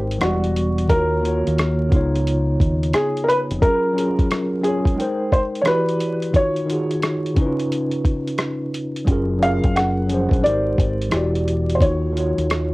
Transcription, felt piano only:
0.21 F#4
0.90 A#4
2.94 G#4
3.24 A#4
3.28 B4
3.62 A#4
4.63 G#4
5.33 C5
5.61 C#5
5.67 B4
6.36 C#5
9.42 F5
9.76 F#5
10.44 D5
11.75 C5
11.82 C#5

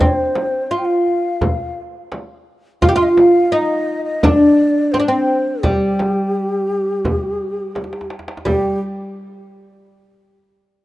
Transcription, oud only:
0.00 C4
0.71 F4
2.82 F4
2.89 G4
2.96 F4
3.52 D#4
4.24 D4
4.94 C4
5.00 D4
5.08 C4
5.63 G3
8.45 G3

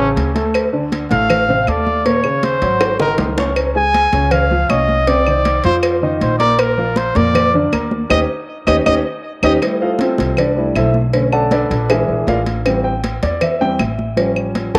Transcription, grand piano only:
Already playing: C#3 C#4 C#5
0.35 A3 A4 A5
0.73 D3 D4 D5
1.11 A2 A3 A4
1.49 C3 C4 C5
1.69 A3 A4 A5
2.05 A#2 A#3 A#4
2.24 C#3 C#4 C#5
2.62 F#3 F#4 F#5
3.00 D#3 D#4 D#5
3.38 C#4 C#5 C#6
3.75 G#3 G#4 G#5
4.13 C#3 C#4 C#5
4.51 F3 F4 F5
4.70 C#4 C#5 C#6
5.08 C3 C4 C5
5.27 D#3 D#4 C5
5.65 F3 F4 F5
6.03 D#3 D#4 D#5
6.40 A#3 A#4 A#5
6.78 F3 F4 F5
7.16 A#2 A#3 A#4
7.55 D3 D4 D5
7.72 A#3 A#4 A#5
8.10 C#4 D#4 G4
8.67 C#4 D#4 G4
8.86 C#4 D#4 G4
9.43 C#4 D#4 G4
9.62 G3 A3 E4
9.82 F4 A4 C5 F5
10.00 C4 F4 A4 C5
10.39 D4 D5
10.56 G3 A3 E4
10.76 E4 A4 C5 E5
11.13 D3 A3 C#4
11.33 A4 D5 F#5 A5
11.52 D4 A4 B4 D5
11.90 E3 G#3 D4 E4 G#4 A#4 E5
12.28 F4 A#4 D5 F5
12.66 E3 G3 C4
12.84 G5
13.23 D5
13.43 E5
13.61 E3 G3 C4 G5
13.80 E5
14.17 F3 G3 C#4
14.75 A5

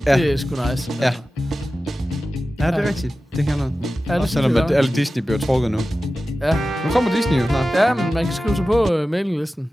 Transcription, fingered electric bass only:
0.15 A#1
0.64 A#1
0.87 A#2
1.25 muted fingered electric bass stroke
1.37 C#2
1.73 F2
1.86 G#1
1.99 F2
2.23 G#1
2.59 A#1
2.83 A#1
3.32 G#1
3.70 F2
3.81 A#2
4.06 A#1
4.55 A#1
4.79 A#2
5.18 muted fingered electric bass stroke
5.29 C#2
5.66 F2
5.78 G#1
5.91 F2
6.15 G#1
6.51 A#1
6.89 F2
7.14 muted fingered electric bass stroke
7.25 G1
7.49 G1
7.87 A#2
8.23 A#1
8.48 A#1
8.85 A#1

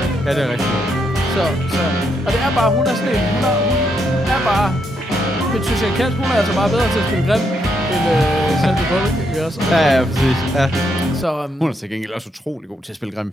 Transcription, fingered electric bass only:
0.03 F1
0.59 G#1
0.87 F1
1.16 F1
1.44 F1
1.73 F2
2.01 F1
2.29 F1
2.57 F1
3.14 G#1
3.70 F1
3.98 F1
4.27 B1
4.55 F1
5.11 G#1
5.39 F1
5.68 F1
5.96 F1
6.23 F2
6.51 F1
6.80 F1
7.07 F1
7.64 G#1
8.21 F1
8.49 F1
8.77 B1
9.05 F1
9.61 G#1
9.89 F1
10.18 F1
10.45 F1
10.73 F2
11.01 F1

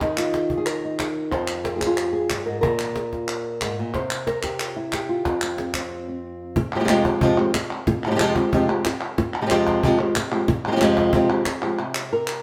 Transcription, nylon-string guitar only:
0.01 D#3 D#4
0.18 F4
0.33 G4
0.57 G#4
0.66 A#4
0.85 D#4
1.31 F2 C5
1.64 A#4
1.76 G4 G#4
1.80 G#4
1.86 F4
1.97 G4
2.13 G#4
2.31 G2
2.46 G#2 A#4
2.61 A#2 A#4
3.13 F4
3.63 G#2
3.79 A#2
3.94 C3 C5
4.27 A#4
4.44 G4
4.60 F4
4.76 E4
4.94 G4
5.09 F4
5.26 F2 C4
5.43 C4
5.60 C4
5.75 C4
6.09 C4
6.57 muted nylon-string guitar stroke
6.75 C3 F3 G#3 C4 G4
6.80 C3 F3 G#3 C4 G4
6.84 C3 F3 G#3 C4 G4
6.89 F2 C3 F3 G#3 C4 G4
7.05 F3 G#3 C4 G4
7.21 F2 C3 F3 G#3 C4 G4
7.38 F3 G#3 C4 G4
7.54 muted nylon-string guitar stroke
7.88 muted nylon-string guitar stroke
8.06 C3 F3 G#3 C4 G4
8.11 C3 F3 G#3 C4 G4
8.15 C3 F3 G#3 C4 G4
8.20 F2 C3 F3 G#3 C4 G4
8.36 F3 G#3 C4 G4
8.52 F2 C3 F3 G#3 C4 G4
8.69 F3 G#3 C4 G4
8.86 muted nylon-string guitar stroke
9.18 muted nylon-string guitar stroke
9.42 C3 F3 G#3 C4 G4
9.46 C3 F3 G#3 C4 G4
9.50 F2 C3 F3 G#3 C4 G4
9.83 F2 C3 F3 G#3 C4 G4
9.99 F3 G#3 C4 G4
10.16 muted nylon-string guitar stroke
10.32 F3 G#3 C4 G4
10.48 muted nylon-string guitar stroke
10.67 C3 F3 G#3 C4 G4
10.71 C3 F3 G#3 C4 G4
10.76 C3 F3 G#3 C4 G4
10.81 F2 C3 F3 G#3 C4 G4
11.13 F2 C3 F3 G#3 C4 G4
11.30 F3 G#3 C4 G4
11.46 muted nylon-string guitar stroke
11.62 F3 G#3 C4 G4
11.79 C3
12.13 A#4

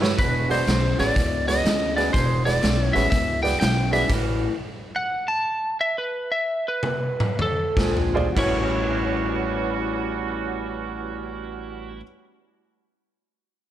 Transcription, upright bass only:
Already playing: G2
0.19 E1
0.67 B1
0.99 A1
1.16 C#2
1.65 D2
2.14 E1
2.63 B1
2.96 A1
3.12 C#2
3.61 B1
4.09 A1
7.77 A#1
8.37 A1

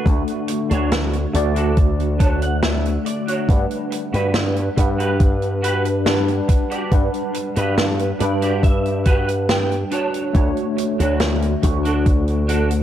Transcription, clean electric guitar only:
0.48 muted clean electric guitar stroke
0.70 D4 F#4 C#5
1.34 muted clean electric guitar stroke
1.56 D4 F#4 A4
2.19 D4 F#4 C#5 A5
2.42 F#5
2.63 E5
3.05 D5, muted clean electric guitar stroke
3.27 D4 F#4 C#5
3.91 muted clean electric guitar stroke
4.13 F#4 G4 B4
4.76 muted clean electric guitar stroke
4.98 F#4 G4 B4
5.62 F#4 G4 B4
6.48 muted clean electric guitar stroke
6.70 F#4 G4 D5
7.34 muted clean electric guitar stroke
7.56 F#4 G4 B4
8.19 D5, muted clean electric guitar stroke
8.42 F#4 G4 D5
8.63 E5
9.05 F#4 G4 B4 F#5
9.49 G5
9.91 D4 F#4 C#5 A5
10.77 muted clean electric guitar stroke
10.99 D4 F#4 C#5
11.63 muted clean electric guitar stroke
11.85 D4 F#4 A4
12.48 D4 F#4 A4

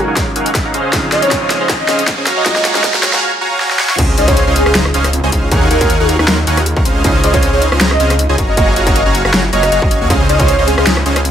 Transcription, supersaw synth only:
0.08 D#4 A#4 C#5 F5 F#5 G#5
0.17 D#4 A#4 C#5 F5 F#5 C6
0.36 D#4 A#4 C#5 F5 F#5 G#5
0.65 D#4 A#4 C#5 F5 F#5 A#5
0.74 C#4 G#4 C5 D#5 F5
0.93 C#4 G#4 C5 D#5 F5
1.12 C#4 G#4 C5 D#5 F5
1.41 C#4 G#4 C5 D#5 F5
1.60 C#4 G#4 C5 D#5 F5
1.69 C#4 G#4 C5 D#5 A#5
1.88 C#4 G#4 C5 D#5 F5
2.18 C#4 G#4 C5 D#5 G#5
2.27 F#4 C#5 F5 G#5 A#5
2.45 F#4 C#5 F5 G#5 A#5
2.65 F#4 C#5 F5 G#5 A#5
2.94 F#4 C#5 F5 G#5 A#5
3.13 F#4 C#5 F5 G#5 A#5
3.22 F#4 C#5 F5 G#5 A#5
3.41 F#4 C#5 F5 G#5 A#5
3.60 F#4 C#5 F5 G#5 A#5
3.71 F#4 C#5 F5 G#5 A#5
3.79 F#4 C#5 F5 G#5 C#6
3.90 F#4 C#5 F5 G#5 C#6
3.99 C#4 G#4 C5 D#5 F5
4.18 C#4 G#4 C5 D#5 F5
4.47 C#4 G#4 C5 D#5 F5
4.66 C#4 G#4 C5 D#5 F5
4.75 C#4 G#4 C5 D#5 A#5
4.94 C#4 G#4 C5 D#5 F5
5.23 C#4 G#4 C5 D#5 G#5
5.32 C#4 G#4 C5 D#5 F5
5.51 D#4 A#4 C#5 F5 F#5 G#5
5.71 D#4 A#4 C#5 F5 F#5 G#5
6.00 D#4 A#4 C#5 F5 F#5 G#5
6.19 D#4 A#4 C#5 F5 F#5 G#5
6.28 D#4 A#4 C#5 F5 F#5 C6
6.47 D#4 A#4 C#5 F5 F#5 G#5
6.76 D#4 A#4 C#5 F5 F#5 A#5
6.85 C#4 G#4 C5 D#5 F5
7.05 C#4 G#4 C5 D#5 F5
7.24 C#4 G#4 C5 D#5 F5
7.53 C#4 G#4 C5 D#5 F5
7.72 C#4 G#4 C5 D#5 F5
7.81 C#4 G#4 C5 D#5 A#5
8.00 C#4 G#4 C5 D#5 F5
8.29 C#4 G#4 C5 D#5 G#5
8.38 F#4 C#5 F5 G#5 A#5
8.57 F#4 C#5 F5 G#5 A#5
8.76 F#4 C#5 F5 G#5 A#5
9.06 F#4 C#5 F5 G#5 A#5
9.25 F#4 C#5 F5 G#5 A#5
9.33 F#4 C#5 F5 G#5 A#5
9.53 F#4 C#5 F5 G#5 A#5
9.72 F#4 C#5 F5 G#5 A#5
9.82 F#4 C#5 F5 G#5 A#5
9.91 F#4 C#5 F5 G#5 C#6
10.01 F#4 C#5 F5 G#5 C#6
10.10 C#4 G#4 C5 D#5 F5
10.29 C#4 G#4 C5 D#5 F5
10.58 C#4 G#4 C5 D#5 F5
10.78 C#4 G#4 C5 D#5 F5
10.86 C#4 G#4 C5 D#5 A#5
11.06 C#4 G#4 C5 D#5 F5

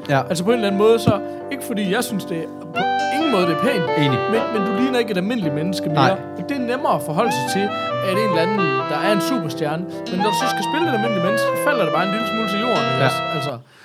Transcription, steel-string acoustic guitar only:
Already playing: D3 B3
0.02 G2 D4
0.48 F4
0.71 D3
1.15 D4
1.40 G2
1.86 B3
2.09 D3
2.74 G2 B3
2.99 D4
3.21 F4
3.44 D3
3.87 D4
4.11 G2
4.57 B3
4.78 D3
5.42 G2 D4
5.89 F4
6.10 D3
6.58 D4
6.77 G2
7.23 B3
7.46 A2
7.91 B2
8.13 C3 C4
8.58 E4
8.80 E3
9.27 C4
9.48 G2
9.93 G3
10.06 A#3
10.18 E3
10.83 C3 C4
11.28 E4
11.53 E3
11.97 C4
12.19 G2
12.63 G3
12.75 A#3
12.85 E3

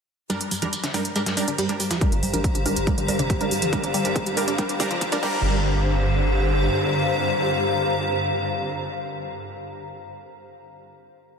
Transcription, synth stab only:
0.30 G3 D4 A#4
0.62 G3 D4 A#4
0.94 G3 D4 A#4
1.16 G3 D4 A#4
1.37 G3 D4 A#4
1.69 G3 D4 A#4
2.01 G3 D4 A#4
2.33 G3 D4 A#4
2.66 G3 D4 A#4
2.87 G3 D4 A#4
3.08 G3 D4 A#4
3.41 G3 D4 A#4
3.73 G3 D4 A#4
4.05 G3 D4 A#4
4.37 G3 D4 A#4
4.58 G3 D4 A#4
4.80 G3 D4 A#4
5.12 G3 D4 A#4
5.23 G3 D4 A#4

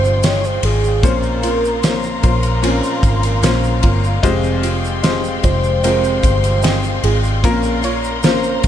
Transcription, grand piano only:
Already playing: G#3 F4 G4 C5
0.23 G#3 F4 D#5 G5
1.03 A#2 A#3 C#4 F4 C5
1.83 A#3 C#4 F4 C5
2.23 A#3 C#4 F4 C5
2.62 A#3 C#4 F4 C5
3.43 A#3 C#4 F4 C5
4.23 G#3 F4 G4 C5
5.03 G#3 F4 G4 C5
5.43 G#3 F4 G4 C5
5.83 G#3 F4 G4 A#4
6.63 G#3 F4 D#5 G5
7.44 A#2 A#3 C#4 F4 A#4
8.23 A#3 C#4 F4 C5
8.63 A#3 C#4 F4 C5

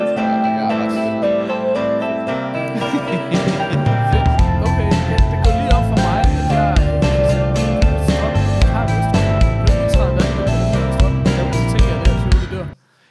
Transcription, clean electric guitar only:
Already playing: D3 A3 C4 F4 A4
0.18 A2
0.44 E4
0.70 A4
0.97 E4
1.23 G3
1.50 A4
1.76 C4
2.02 A4
2.29 C3
2.55 E4
2.81 A#4
3.08 E4
3.33 G3
3.60 A#4
3.87 C4
4.13 A#4
4.40 F3
4.65 E4
4.92 A4
5.44 A3
5.71 A4
5.97 C4
6.23 D3
6.50 D3
6.77 F4
7.03 A4
7.30 F4
7.56 A3
7.82 A4
8.09 C4
8.35 A4
8.62 A2
8.88 E4
9.14 A4
9.41 E4
9.68 G3
9.94 A4
10.21 C4
10.47 A4
10.74 C3
11.00 E4
11.27 A#4
11.53 E4
11.79 G3
12.06 A#4

